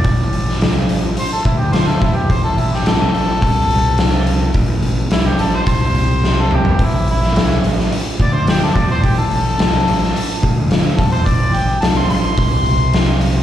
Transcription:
<<
  \new Staff \with { instrumentName = "Harmonica" } { \time 4/4 \key a \minor \tempo 4 = 107 d''4 r4 c''16 a'16 e'16 g'16 c''16 a'16 e'16 g'16 | c''16 a'16 e'16 g'16 a'2. | r4 e'16 g'16 a'16 c''4. a'16 g'8 | e'8 e'4 r4 d''16 c''16 g'16 a'16 d''16 c''16 |
g'16 a'16 a'2 r4 a'16 c''16 | d''8 g''8 a''16 c'''16 c'''2 r8 | }
  \new Staff \with { instrumentName = "Fingered electric bass" } { \clef bass \time 4/4 \key a \minor a,,4 c,8 a,,8 r8 d,4 e,8 | a,,4 c,8 a,,8 c,2 | a,,4 c,8 a,,8 c,2 | a,,4 c,8 a,,8 r8 d,4 e,8 |
a,,4 c,8 a,,8 r8 d,4 e,8 | a,,4 c,8 a,,8 c,2 | }
  \new DrumStaff \with { instrumentName = "Drums" } \drummode { \time 4/4 <hho bd>8 hho16 sn16 <hho sn>8 hho8 hho8 <hho bd>8 <hho sn>8 <hho bd>8 | <hho bd>8 hho16 sn16 <hho sn>8 hho8 <hho bd>8 hho8 <hho sn>8 hho8 | <hho bd>8 hho8 <hho sn>8 hho8 <hho bd>8 hho8 sn8 toml16 tomfh16 | <hho bd>8 hho16 sn16 <hho sn>8 hho16 sn16 hho8 <hho bd>8 <hho sn>8 <hho bd>8 |
<hho bd>8 hho8 <hho sn>8 hho16 sn16 hho8 <hho bd>8 <hho sn>8 <hho bd>8 | <hho bd>8 hho8 <hho sn>8 hho8 <hho bd>8 hho8 <hho sn>8 hho8 | }
>>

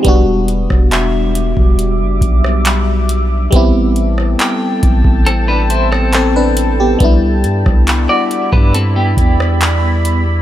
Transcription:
<<
  \new Staff \with { instrumentName = "Synth bell" } { \time 4/4 \key e \minor \tempo 4 = 69 r4 e''2 r4 | r4 g''2 r4 | r1 | }
  \new Staff \with { instrumentName = "Ambient pad" } { \time 4/4 \key e \minor <g e'' d'''>1 | <a' g'' a''>1 | <e' d'' b''>1 | }
  \new Staff \with { instrumentName = "Clean electric guitar" } { \time 4/4 \key e \minor r1 | r2 <c' a'>16 <d' b'>16 <e' c''>16 <c' a'>4~ <c' a'>16 | r4 r16 <fis' d''>8 <d' b'>16 <c' a'>16 <b g'>4. r16 | }
  \new Staff \with { instrumentName = "FM electric piano" } { \time 4/4 \key e \minor r1 | r2. <c' a'>16 <d' b'>8 <b g'>16~ | <b g'>16 r2. r8. | }
  \new Staff \with { instrumentName = "FM electric piano" } { \time 4/4 \key e \minor <g b d' fis'>1 | <g b c' e'>1 | <g b d' e'>1 | }
  \new Staff \with { instrumentName = "808-style bass" } { \clef bass \time 4/4 \key e \minor e,,8. e,,4 e,,8 fis,,16 b,,4. | a,,4 r8 a,,16 a,,2~ a,,16 | c,8 g,16 c,8 r8 g,8. e,4. | }
  \new DrumStaff \with { instrumentName = "Drums" } \drummode { \time 4/4 <hh bd>8 hh16 <bd ss>16 <hc hh>8 hh16 bd16 hh8 <hh bd>16 ss16 <hc hh>8 hh8 | <hh bd>8 hh16 ss16 <hc hh>8 <hh bd>16 bd16 hh8 hh16 ss16 <hc hh>8 hh8 | <hh bd>8 hh16 <bd ss>16 <hc hh>8 hh16 bd16 hh8 <hh bd>16 ss16 <hc hh>8 hh8 | }
>>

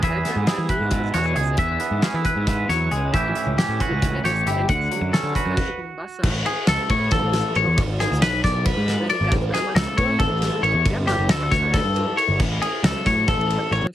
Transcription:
<<
  \new Staff \with { instrumentName = "Clean electric guitar" } { \time 7/8 \key a \major \tempo 4 = 136 e''4 gis'8 b'4 cis''8 gis'8 | e''4 gis'8 b'4 cis''8 gis'8 | e''4 g'8 b'4 cis''8 g'8 | fis''4 a'8 b'4 r4 |
r8 gis'8 a'8 cis''8 a'4 cis''8 | r8 gis'8 b'8 d''8 b'4 d''8 | r8 gis'8 a'8 cis''8 a'4 cis''8 | r8 g'8 a'8 cis''8 a'4 cis''8 |
r8 gis'8 a'8 cis''8 a'4 cis''8 | }
  \new Staff \with { instrumentName = "Clean electric guitar" } { \time 7/8 \key a \major << { <b e' gis'>4 e'8 b'4 fis'16 gis'16 gis'8 | r4 cis'16 e'16 b'2 | <e cis' e' g'>4 cis'8 fis'4 g'8 e'8 | r4 cis'8 fis'2~ |
fis'2 r4. | r2. r8 | r2. r8 | r2. r8 |
r2. r8 | } \\ { e8 b4. b,4. | e8 b4. e8 fis8 gis8 | a,8 e4. a,4. | d8 fis4. r4. |
r2. r8 | r2. r8 | r2. r8 | r2. r8 |
r2. r8 | } >> }
  \new Staff \with { instrumentName = "Picked electric bass" } { \clef bass \time 7/8 \key a \major e,8 r16 gis,16 r16 e16 r16 gis,8. e,8 cis,8 | e,8 r16 gis,16 r16 e16 r16 gis,8. e,8 cis,8 | a,,8 r16 cis,16 r16 a,16 r16 cis,8. a,,8 g,,8 | d,8 r16 fis,16 r16 d16 r16 fis,16 r4. |
a,,8 r8 cis,16 r16 a,8 a,,16 a,,8 r16 a,,16 e,16 | gis,,8. d,16 b,,8 b,,8. gis,8 r8 gis,,16 | a,,8 r8 cis,16 r16 a,8 a,,16 a,,8 r16 a,,16 e,16 | g,,8. fis,,16 d,8 d,8. g,8 r8 g,,16 |
a,,8 r8 cis,16 r16 a,8 a,,16 a,,8 r16 a,,16 a,,16 | }
  \new DrumStaff \with { instrumentName = "Drums" } \drummode { \time 7/8 <hh bd>8 <hh sn>8 <hh sn>8 <hh bd>8 <hh bd>8 <hh sn>8 hh8 | <hh bd>8 hh8 <hh sn>8 <hh bd>8 <hh bd sn>8 <hh sn>8 hh8 | <hh bd>8 hh8 <hh sn>8 <hh bd>8 <hh bd>8 <hh sn>8 hh8 | <hh bd>8 hh8 <hh sn>8 <hh bd>8 <cymc bd>4. |
<cymc bd>8 cymr8 <cymr sn>8 <bd cymr>8 <bd cymr sn>8 <cymr sn>8 cymr8 | <bd cymr>8 <cymr sn>8 <cymr sn>8 <bd cymr sn>8 <bd cymr>8 <cymr sn>8 cymr8 | <bd cymr>8 <cymr sn>8 <cymr sn>8 <bd cymr>8 <bd cymr>8 <cymr sn>8 cymr8 | <bd cymr>8 <cymr sn>8 <cymr sn>8 <bd cymr sn>8 <bd cymr sn>8 cymr8 cymr8 |
<cymc bd>8 cymr8 <cymr sn>8 <bd cymr sn>8 <bd cymr sn>8 cymr8 cymr8 | }
>>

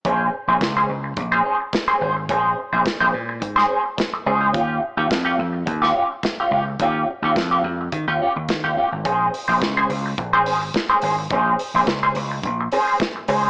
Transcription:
<<
  \new Staff \with { instrumentName = "Clean electric guitar" } { \time 4/4 \key bes \dorian \tempo 4 = 107 <des' aes' c''>8 r16 <des' aes' c''>16 r16 <des' aes' c''>16 r8. <des' aes' c''>16 <des' aes' c''>16 r8 <des' aes' c''>16 <des' aes' c''>16 r16 | <des' aes' c''>8 r16 <des' aes' c''>16 r16 <des' aes' c''>16 r8. <des' aes' c''>16 <des' aes' c''>16 r8. <des' aes' c''>16 <des' aes' c''>16 | <des' f' g'>8 r16 <des' f' g'>16 r16 <des' f' g'>16 r8. <des' f' g'>16 <des' f' g'>16 r8 <des' f' g'>16 <des' f' g'>16 r16 | <des' f' g'>8 r16 <des' f' g'>16 r16 <des' f' g'>16 r8. <des' f' g'>16 <des' f' g'>16 r8 <des' f' g'>16 <des' f' g'>16 r16 |
<des' aes' c''>8 r16 <des' aes' c''>16 r16 <des' aes' c''>16 r8. <des' aes' c''>16 <des' aes' c''>16 r8 <des' aes' c''>16 <des' aes' c''>16 r16 | <des' aes' c''>8 r16 <des' aes' c''>16 r16 <des' aes' c''>16 r4 <des' aes' c''>16 <des' aes' c''>16 r8 <des' aes' c''>16 <des' aes' c''>16 | }
  \new Staff \with { instrumentName = "Slap bass" } { \clef bass \time 4/4 \key bes \dorian bes,,8 r16 bes,,16 des,8 des,8 bes,,8 r4 aes,,8 | bes,,8 r16 bes,,16 r16 bes,,16 bes,8 aes,8 r4 des,8 | ees,8 r16 ees,16 f,8 f,8 ees,8 r4 des,8 | ees,8 r16 ees,16 f,8 f,8 ees16 ees,16 r16 ees,16 ees16 ees,16 r16 aes,,16 |
bes,,8 r16 bes,,16 des,8 des,8 bes,,8 aes,,8 r8 aes,,8 | bes,,8 r16 bes,,16 des,8 des,8 bes,,8 r4 des,8 | }
  \new DrumStaff \with { instrumentName = "Drums" } \drummode { \time 4/4 <hh bd>4 <hh bd sn>4 <hh bd>4 <hh bd sn>4 | <hh bd>4 <hh bd sn>4 <hh bd>16 sn8. <hh bd sn>4 | <hh bd>4 <hh bd sn>4 <hh bd>16 sn8. <hh bd sn>4 | <hh bd>4 <hh bd sn>4 <hh bd>4 <hh bd sn>4 |
<hh bd>8 hho8 <hh bd sn>8 hho8 <hh bd>8 hho8 <hh bd sn>8 hho8 | <hh bd>8 hho8 <hh bd sn>8 hho8 <hh bd>8 hho8 <hh bd sn>8 hho8 | }
>>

